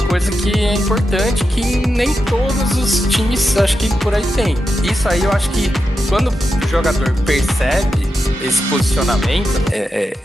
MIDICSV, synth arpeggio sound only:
0, 0, Header, 1, 2, 480
1, 0, Start_track
1, 0, Tempo, 434783
1, 114, Time_signature, 4, 2, 24, 8
1, 10741, End_track
2, 0, Start_track
2, 0, Title_t, "Synth arpeggio sound"
2, 0, Program_c, 0, 84
2, 113, Note_on_c, 0, 67, 99
2, 193, Note_off_c, 0, 67, 0
2, 233, Note_on_c, 0, 67, 97
2, 313, Note_off_c, 0, 67, 0
2, 353, Note_on_c, 0, 65, 101
2, 467, Note_off_c, 0, 65, 0
2, 473, Note_on_c, 0, 67, 81
2, 553, Note_off_c, 0, 67, 0
2, 714, Note_on_c, 0, 70, 83
2, 761, Note_off_c, 0, 70, 0
2, 833, Note_on_c, 0, 67, 99
2, 947, Note_off_c, 0, 67, 0
2, 953, Note_on_c, 0, 68, 78
2, 1033, Note_off_c, 0, 68, 0
2, 1073, Note_on_c, 0, 74, 86
2, 1187, Note_off_c, 0, 74, 0
2, 1313, Note_on_c, 0, 70, 98
2, 1427, Note_off_c, 0, 70, 0
2, 1433, Note_on_c, 0, 68, 73
2, 1513, Note_off_c, 0, 68, 0
2, 1553, Note_on_c, 0, 65, 105
2, 1601, Note_off_c, 0, 65, 0
2, 1673, Note_on_c, 0, 68, 72
2, 1721, Note_off_c, 0, 68, 0
2, 1793, Note_on_c, 0, 79, 103
2, 1873, Note_off_c, 0, 79, 0
2, 1914, Note_on_c, 0, 68, 83
2, 1993, Note_off_c, 0, 68, 0
2, 2153, Note_on_c, 0, 70, 77
2, 2201, Note_off_c, 0, 70, 0
2, 2274, Note_on_c, 0, 67, 108
2, 2388, Note_off_c, 0, 67, 0
2, 2394, Note_on_c, 0, 68, 79
2, 2473, Note_off_c, 0, 68, 0
2, 2513, Note_on_c, 0, 74, 83
2, 2627, Note_off_c, 0, 74, 0
2, 2754, Note_on_c, 0, 67, 70
2, 2801, Note_off_c, 0, 67, 0
2, 2873, Note_on_c, 0, 80, 108
2, 2921, Note_off_c, 0, 80, 0
2, 2993, Note_on_c, 0, 67, 102
2, 3073, Note_off_c, 0, 67, 0
2, 3113, Note_on_c, 0, 67, 97
2, 3193, Note_off_c, 0, 67, 0
2, 3234, Note_on_c, 0, 65, 92
2, 3347, Note_off_c, 0, 65, 0
2, 3353, Note_on_c, 0, 67, 76
2, 3433, Note_off_c, 0, 67, 0
2, 3593, Note_on_c, 0, 70, 74
2, 3641, Note_off_c, 0, 70, 0
2, 3713, Note_on_c, 0, 67, 100
2, 3827, Note_off_c, 0, 67, 0
2, 3833, Note_on_c, 0, 68, 78
2, 3913, Note_off_c, 0, 68, 0
2, 3953, Note_on_c, 0, 74, 79
2, 4067, Note_off_c, 0, 74, 0
2, 4194, Note_on_c, 0, 67, 78
2, 4241, Note_off_c, 0, 67, 0
2, 4313, Note_on_c, 0, 80, 102
2, 4361, Note_off_c, 0, 80, 0
2, 4434, Note_on_c, 0, 67, 104
2, 4513, Note_off_c, 0, 67, 0
2, 4554, Note_on_c, 0, 67, 110
2, 4633, Note_off_c, 0, 67, 0
2, 4673, Note_on_c, 0, 65, 99
2, 4787, Note_off_c, 0, 65, 0
2, 4793, Note_on_c, 0, 67, 76
2, 4873, Note_off_c, 0, 67, 0
2, 5033, Note_on_c, 0, 70, 77
2, 5081, Note_off_c, 0, 70, 0
2, 5154, Note_on_c, 0, 67, 92
2, 5268, Note_off_c, 0, 67, 0
2, 5273, Note_on_c, 0, 68, 76
2, 5353, Note_off_c, 0, 68, 0
2, 5393, Note_on_c, 0, 74, 82
2, 5507, Note_off_c, 0, 74, 0
2, 5633, Note_on_c, 0, 67, 74
2, 5681, Note_off_c, 0, 67, 0
2, 5753, Note_on_c, 0, 80, 108
2, 5801, Note_off_c, 0, 80, 0
2, 5873, Note_on_c, 0, 67, 95
2, 5953, Note_off_c, 0, 67, 0
2, 5993, Note_on_c, 0, 67, 108
2, 6073, Note_off_c, 0, 67, 0
2, 6113, Note_on_c, 0, 65, 102
2, 6227, Note_off_c, 0, 65, 0
2, 6233, Note_on_c, 0, 67, 77
2, 6313, Note_off_c, 0, 67, 0
2, 6473, Note_on_c, 0, 70, 84
2, 6521, Note_off_c, 0, 70, 0
2, 6593, Note_on_c, 0, 67, 102
2, 6707, Note_off_c, 0, 67, 0
2, 6713, Note_on_c, 0, 68, 79
2, 6793, Note_off_c, 0, 68, 0
2, 6833, Note_on_c, 0, 74, 81
2, 6947, Note_off_c, 0, 74, 0
2, 7073, Note_on_c, 0, 67, 72
2, 7121, Note_off_c, 0, 67, 0
2, 7193, Note_on_c, 0, 80, 101
2, 7241, Note_off_c, 0, 80, 0
2, 7313, Note_on_c, 0, 67, 108
2, 7393, Note_off_c, 0, 67, 0
2, 7433, Note_on_c, 0, 67, 98
2, 7513, Note_off_c, 0, 67, 0
2, 7553, Note_on_c, 0, 65, 101
2, 7667, Note_off_c, 0, 65, 0
2, 7673, Note_on_c, 0, 67, 83
2, 7753, Note_off_c, 0, 67, 0
2, 7913, Note_on_c, 0, 70, 81
2, 7961, Note_off_c, 0, 70, 0
2, 8033, Note_on_c, 0, 67, 106
2, 8147, Note_off_c, 0, 67, 0
2, 8153, Note_on_c, 0, 68, 73
2, 8233, Note_off_c, 0, 68, 0
2, 8273, Note_on_c, 0, 74, 92
2, 8387, Note_off_c, 0, 74, 0
2, 8513, Note_on_c, 0, 67, 74
2, 8561, Note_off_c, 0, 67, 0
2, 8633, Note_on_c, 0, 80, 105
2, 8681, Note_off_c, 0, 80, 0
2, 8753, Note_on_c, 0, 67, 99
2, 8833, Note_off_c, 0, 67, 0
2, 8873, Note_on_c, 0, 67, 103
2, 8953, Note_off_c, 0, 67, 0
2, 8993, Note_on_c, 0, 67, 75
2, 9100, Note_off_c, 0, 67, 0
2, 9113, Note_on_c, 0, 67, 105
2, 9161, Note_off_c, 0, 67, 0
2, 9713, Note_on_c, 0, 67, 100
2, 9793, Note_off_c, 0, 67, 0
2, 9833, Note_on_c, 0, 67, 103
2, 9913, Note_off_c, 0, 67, 0
2, 9953, Note_on_c, 0, 65, 105
2, 10067, Note_off_c, 0, 65, 0
2, 10073, Note_on_c, 0, 67, 79
2, 10153, Note_off_c, 0, 67, 0
2, 10313, Note_on_c, 0, 70, 76
2, 10361, Note_off_c, 0, 70, 0
2, 10433, Note_on_c, 0, 67, 103
2, 10547, Note_off_c, 0, 67, 0
2, 10553, Note_on_c, 0, 68, 81
2, 10633, Note_off_c, 0, 68, 0
2, 10673, Note_on_c, 0, 74, 81
2, 10741, Note_off_c, 0, 74, 0
2, 10741, End_track
0, 0, End_of_file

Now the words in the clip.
coisa que é importante, que nem todos os times, acho que por aí tem. Isso aí eu acho que quando o jogador percebe esse posicionamento, é,